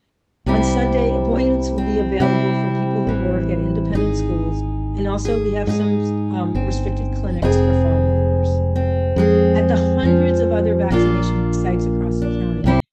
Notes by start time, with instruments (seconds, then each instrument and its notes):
0.46 fingered electric bass C2, steel-string acoustic guitar C3 G3 C4 E4
1.78 steel-string acoustic guitar C4
2.20 fingered electric bass C3, steel-string acoustic guitar G3 C4 E4
3.07 fingered electric bass A1, steel-string acoustic guitar E3
3.93 fingered electric bass G#1, steel-string acoustic guitar D#4 G#4
5.25 steel-string acoustic guitar G#4
5.67 fingered electric bass G#2, steel-string acoustic guitar D#4 G#4
6.55 fingered electric bass G1, steel-string acoustic guitar C4
7.42 fingered electric bass F1, steel-string acoustic guitar F2 G#3 C4 G#4
8.76 steel-string acoustic guitar C4
9.16 fingered electric bass F2, steel-string acoustic guitar G#3 C4 G#4
10.03 fingered electric bass F2, steel-string acoustic guitar F3
10.90 fingered electric bass A#1, steel-string acoustic guitar A#2 A#3 D4 F4
12.22 steel-string acoustic guitar D4
12.64 fingered electric bass C2, steel-string acoustic guitar C3 G3 C4 E4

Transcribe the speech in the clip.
On Sunday, appointments will be available for people who work at independent schools, and also we have some um, restricted clinics for farm workers. At the hundreds of other vaccination sites across the county,